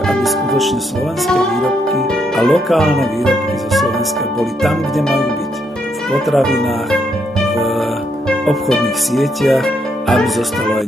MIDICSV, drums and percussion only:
0, 0, Header, 1, 2, 480
1, 0, Start_track
1, 0, Tempo, 458716
1, 29, Time_signature, 4, 2, 24, 8
1, 5309, Tempo, 453858
1, 11381, End_track
2, 0, Start_track
2, 0, Title_t, "Tabla"
2, 33, Note_on_c, 9, 63, 101
2, 33, Note_on_c, 9, 64, 96
2, 137, Note_off_c, 9, 63, 0
2, 137, Note_off_c, 9, 64, 0
2, 268, Note_on_c, 9, 60, 81
2, 372, Note_off_c, 9, 60, 0
2, 512, Note_on_c, 9, 60, 76
2, 617, Note_off_c, 9, 60, 0
2, 754, Note_on_c, 9, 37, 53
2, 858, Note_off_c, 9, 37, 0
2, 874, Note_on_c, 9, 62, 61
2, 979, Note_off_c, 9, 62, 0
2, 990, Note_on_c, 9, 63, 79
2, 990, Note_on_c, 9, 64, 75
2, 1095, Note_off_c, 9, 63, 0
2, 1095, Note_off_c, 9, 64, 0
2, 1234, Note_on_c, 9, 60, 51
2, 1339, Note_off_c, 9, 60, 0
2, 1353, Note_on_c, 9, 37, 57
2, 1457, Note_off_c, 9, 37, 0
2, 1471, Note_on_c, 9, 60, 66
2, 1575, Note_off_c, 9, 60, 0
2, 1717, Note_on_c, 9, 60, 70
2, 1822, Note_off_c, 9, 60, 0
2, 1957, Note_on_c, 9, 60, 79
2, 2062, Note_off_c, 9, 60, 0
2, 2199, Note_on_c, 9, 37, 62
2, 2304, Note_off_c, 9, 37, 0
2, 2441, Note_on_c, 9, 63, 72
2, 2545, Note_off_c, 9, 63, 0
2, 2678, Note_on_c, 9, 60, 53
2, 2783, Note_off_c, 9, 60, 0
2, 2920, Note_on_c, 9, 60, 76
2, 2920, Note_on_c, 9, 64, 66
2, 3025, Note_off_c, 9, 60, 0
2, 3025, Note_off_c, 9, 64, 0
2, 3161, Note_on_c, 9, 62, 50
2, 3266, Note_off_c, 9, 62, 0
2, 3398, Note_on_c, 9, 60, 69
2, 3398, Note_on_c, 9, 64, 70
2, 3503, Note_off_c, 9, 60, 0
2, 3503, Note_off_c, 9, 64, 0
2, 3641, Note_on_c, 9, 64, 57
2, 3745, Note_off_c, 9, 64, 0
2, 3882, Note_on_c, 9, 63, 97
2, 3882, Note_on_c, 9, 64, 76
2, 3987, Note_off_c, 9, 63, 0
2, 3987, Note_off_c, 9, 64, 0
2, 4125, Note_on_c, 9, 60, 74
2, 4230, Note_off_c, 9, 60, 0
2, 4358, Note_on_c, 9, 60, 72
2, 4463, Note_off_c, 9, 60, 0
2, 4596, Note_on_c, 9, 62, 56
2, 4700, Note_off_c, 9, 62, 0
2, 4834, Note_on_c, 9, 63, 80
2, 4834, Note_on_c, 9, 64, 66
2, 4939, Note_off_c, 9, 63, 0
2, 4939, Note_off_c, 9, 64, 0
2, 5069, Note_on_c, 9, 60, 58
2, 5174, Note_off_c, 9, 60, 0
2, 5188, Note_on_c, 9, 37, 54
2, 5292, Note_off_c, 9, 37, 0
2, 5307, Note_on_c, 9, 60, 63
2, 5413, Note_off_c, 9, 60, 0
2, 5541, Note_on_c, 9, 60, 61
2, 5647, Note_off_c, 9, 60, 0
2, 5779, Note_on_c, 9, 62, 69
2, 5885, Note_off_c, 9, 62, 0
2, 5910, Note_on_c, 9, 62, 57
2, 6016, Note_off_c, 9, 62, 0
2, 6031, Note_on_c, 9, 37, 62
2, 6136, Note_off_c, 9, 37, 0
2, 6149, Note_on_c, 9, 62, 53
2, 6255, Note_off_c, 9, 62, 0
2, 6268, Note_on_c, 9, 63, 66
2, 6374, Note_off_c, 9, 63, 0
2, 6511, Note_on_c, 9, 60, 56
2, 6617, Note_off_c, 9, 60, 0
2, 6753, Note_on_c, 9, 60, 77
2, 6753, Note_on_c, 9, 64, 67
2, 6859, Note_off_c, 9, 60, 0
2, 6859, Note_off_c, 9, 64, 0
2, 6998, Note_on_c, 9, 64, 54
2, 7104, Note_off_c, 9, 64, 0
2, 7241, Note_on_c, 9, 60, 69
2, 7241, Note_on_c, 9, 64, 60
2, 7346, Note_off_c, 9, 60, 0
2, 7346, Note_off_c, 9, 64, 0
2, 7477, Note_on_c, 9, 64, 54
2, 7583, Note_off_c, 9, 64, 0
2, 7719, Note_on_c, 9, 63, 90
2, 7719, Note_on_c, 9, 64, 81
2, 7825, Note_off_c, 9, 63, 0
2, 7825, Note_off_c, 9, 64, 0
2, 7952, Note_on_c, 9, 60, 77
2, 8058, Note_off_c, 9, 60, 0
2, 8191, Note_on_c, 9, 60, 69
2, 8297, Note_off_c, 9, 60, 0
2, 8432, Note_on_c, 9, 37, 55
2, 8537, Note_off_c, 9, 37, 0
2, 8552, Note_on_c, 9, 62, 63
2, 8658, Note_off_c, 9, 62, 0
2, 8673, Note_on_c, 9, 63, 74
2, 8673, Note_on_c, 9, 64, 70
2, 8779, Note_off_c, 9, 63, 0
2, 8779, Note_off_c, 9, 64, 0
2, 8916, Note_on_c, 9, 60, 59
2, 9021, Note_off_c, 9, 60, 0
2, 9038, Note_on_c, 9, 37, 56
2, 9144, Note_off_c, 9, 37, 0
2, 9161, Note_on_c, 9, 60, 70
2, 9267, Note_off_c, 9, 60, 0
2, 9401, Note_on_c, 9, 60, 60
2, 9507, Note_off_c, 9, 60, 0
2, 9642, Note_on_c, 9, 60, 70
2, 9748, Note_off_c, 9, 60, 0
2, 9884, Note_on_c, 9, 37, 61
2, 9990, Note_off_c, 9, 37, 0
2, 10122, Note_on_c, 9, 63, 65
2, 10228, Note_off_c, 9, 63, 0
2, 10362, Note_on_c, 9, 60, 54
2, 10467, Note_off_c, 9, 60, 0
2, 10603, Note_on_c, 9, 60, 75
2, 10603, Note_on_c, 9, 64, 73
2, 10709, Note_off_c, 9, 60, 0
2, 10709, Note_off_c, 9, 64, 0
2, 10838, Note_on_c, 9, 62, 51
2, 10944, Note_off_c, 9, 62, 0
2, 11077, Note_on_c, 9, 60, 63
2, 11077, Note_on_c, 9, 64, 56
2, 11182, Note_off_c, 9, 60, 0
2, 11182, Note_off_c, 9, 64, 0
2, 11313, Note_on_c, 9, 62, 58
2, 11381, Note_off_c, 9, 62, 0
2, 11381, End_track
0, 0, End_of_file